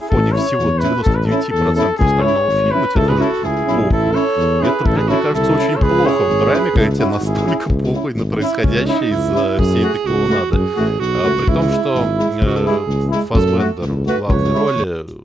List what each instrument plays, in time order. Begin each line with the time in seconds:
0.01 snare
0.09 tuba A1, flugelhorn A4, kick
0.32 flugelhorn C#5
0.36 euphonium C#4, trombone E4, snare
0.59 tuba E2, snare
0.78 trombone E4, flugelhorn B4
0.83 euphonium C#4, snare
1.02 tuba A1, flugelhorn A4
1.06 kick
1.15 flugelhorn B4
1.25 flugelhorn A4
1.30 euphonium C#4, trombone E4, snare
1.51 tuba E2, flugelhorn A4
1.55 snare
1.75 euphonium C#4, trombone E4, flugelhorn A4
1.79 snare
1.98 tuba C#2, flugelhorn G#4, kick
2.21 euphonium C#4, trombone E4, flugelhorn C#5
2.27 snare
2.47 tuba G#1, snare
2.71 euphonium C#4, trombone E4, flugelhorn B4
2.95 tuba C#2, alto saxophone E4, flugelhorn A4, kick
3.06 alto saxophone G#4, flugelhorn B4
3.17 euphonium C#4, trombone E4, alto saxophone F#4, snare
3.22 flugelhorn A4
3.33 snare
3.42 tuba C#2, alto saxophone E4, flugelhorn G#4, snare
3.55 snare
3.66 tuba B1, euphonium C#4, trombone E4, snare
3.90 tuba A1, alto saxophone E4, flugelhorn A4, kick
4.12 euphonium C#4, trombone E4, alto saxophone A4, flugelhorn C#5, snare
4.36 tuba E2, snare
4.60 euphonium C#4, trombone E4, alto saxophone G#4, flugelhorn B4, snare
4.83 tuba A1, alto saxophone E4, flugelhorn A4, kick
4.96 alto saxophone G#4, flugelhorn B4
5.07 euphonium C#4, trombone E4, alto saxophone F#4, flugelhorn A4, snare
5.32 tuba C2, alto saxophone E4, flugelhorn A4, snare
5.57 euphonium C#4, trombone E4, snare
5.76 tuba C#2, alto saxophone A4, flugelhorn C#5
5.81 alto saxophone G#4, flugelhorn B4, kick
6.04 euphonium C#4, trombone E4, alto saxophone G#4, flugelhorn C#5, snare
6.27 tuba G#1, snare
6.51 euphonium C#4, trombone E4, flugelhorn B4, snare
6.56 alto saxophone G#4
6.74 tuba C#2, flugelhorn A4, kick
6.79 alto saxophone E4
6.89 snare
6.98 euphonium C#4, trombone E4, flugelhorn F#4, snare
7.03 alto saxophone D#4
7.12 snare
7.21 tuba G#1, snare
7.25 alto saxophone E4, flugelhorn G#4
7.36 snare
7.46 euphonium C#4, trombone E4, snare
7.60 snare
7.68 tuba C#2, kick
7.83 snare
7.93 euphonium C#4, trombone E4, snare
8.15 tuba G#1, snare
8.39 euphonium C#4, alto saxophone E4, snare
8.43 trombone E4
8.62 tuba C#2, alto saxophone C#4, kick
8.77 snare
8.86 euphonium C#4, alto saxophone D#4, trombone E4, snare
9.10 tuba C#2, alto saxophone E4, snare
9.34 euphonium C#4, trombone E4, snare
9.57 tuba F#2, alto saxophone G#4, kick
9.71 snare
9.81 euphonium A3, trombone F#4, snare
10.05 tuba C#2, alto saxophone F#4, snare
10.29 euphonium A3, trombone F#4, snare
10.51 tuba F#2, alto saxophone G#4, kick
10.66 snare
10.76 tuba A1, euphonium A3, trombone F#4, snare
11.00 tuba B1, alto saxophone F#4, snare
11.13 snare
11.23 tuba C#2, euphonium A3, trombone F#4, snare
11.37 snare
11.47 tuba C#2, alto saxophone E4, kick
11.60 snare
11.71 euphonium G#3, trombone E4, snare
11.95 tuba G#1, snare
12.18 euphonium G#3, trombone E4, snare
12.41 tuba C#2, kick
12.45 alto saxophone F#4
12.55 alto saxophone A4, snare
12.65 euphonium G#3, trombone E4, alto saxophone G#4, snare
12.87 tuba C#2, snare
13.10 euphonium G#3, trombone E4, snare
13.34 tuba F#2, alto saxophone A4, kick
13.46 snare
13.58 euphonium A3, trombone F#4, snare
13.81 tuba C#2, snare
14.06 euphonium A3, trombone F#4, alto saxophone B4, snare
14.28 tuba C#2, alto saxophone C#5, kick
14.44 snare
14.53 euphonium G#3, trombone E4, snare
14.66 snare
14.75 tuba D#2, snare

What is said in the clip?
фоне всего 99% остального фильма тебе тоже как-то похуй. И это, блядь, мне кажется, mm. очень плохо в драме, когда тебе настолько похуй на происходящее из-за всей этой клоунады. А, при том, что э, Фасбендер в главной роли,